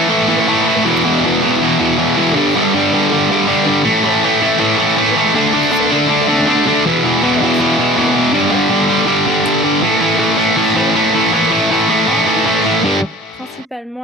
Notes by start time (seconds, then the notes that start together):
0.09 A2 E3 A3
0.28 A2 E3 A3
0.48 A2 E3 A3
0.67 A2 E3 A3
0.84 E2 B2 E3
1.05 E2 B2 E3
1.25 E2 B2 E3
1.42 E2 B2 E3
1.61 E2 B2 E3
1.79 E2 B2 E3
1.98 E2 B2 E3
2.17 E2 B2 E3
2.35 G2 D3 G3
2.56 G2 D3 G3
2.74 G2 D3 G3
2.93 G2 D3 G3
3.13 G2 D3 G3
3.31 G2 D3 G3
3.47 G2 D3 G3
3.66 G2 D3 G3
3.84 A2 E3 A3
4.04 A2 E3 A3
4.23 A2 E3 A3
4.41 A2 E3 A3
4.59 A2 E3 A3
4.78 A2 E3 A3
4.97 A2 E3 A3
5.17 A2 E3 A3
5.36 D3 A3 D4
5.54 D3 A3 D4
5.71 D3 A3 D4
5.91 D3 A3 D4
6.07 D3 A3 D4
6.27 D3 A3 D4
6.46 D3 A3 D4
6.66 D3 A3 D4
6.86 E2 B2 E3
7.04 E2 B2 E3
7.23 E2 B2 E3
7.42 E2 B2 E3
7.60 E2 B2 E3
7.78 E2 B2 E3
7.97 E2 B2 E3
8.15 E2 B2 E3
8.33 G2 D3 G3
8.51 G2 D3 G3
8.69 G2 D3 G3
8.88 G2 D3 G3
9.06 G2 D3 G3
9.27 G2 D3 G3
9.45 G2 D3 G3
9.64 G2 D3 G3
9.83 A2 E3 A3
10.01 A2 E3 A3
10.19 A2 E3 A3
10.37 A2 E3 A3
10.57 A2 E3 A3
10.75 A2 E3 A3
10.95 A2 E3 A3
11.14 A2 E3 A3
11.32 A2 E3 A3
11.50 A2 E3 A3
11.70 A2 E3 A3
11.89 A2 E3 A3
12.08 A2 E3 A3
12.26 A2 E3 A3
12.46 A2 E3 A3
12.64 A2 E3 A3
12.83 G2 D3 G3